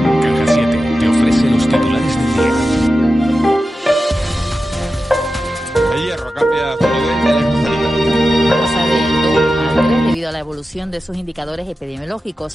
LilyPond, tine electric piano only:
\new Staff \with { instrumentName = "Tine electric piano" } { \time 4/4 \key ees \major \tempo 4 = 71 ees8 bes8 ees'8 bes8 c'8 bes8 ees'8 bes8 | r1 | ees8 bes8 g'8 bes4. g'8 bes8 | }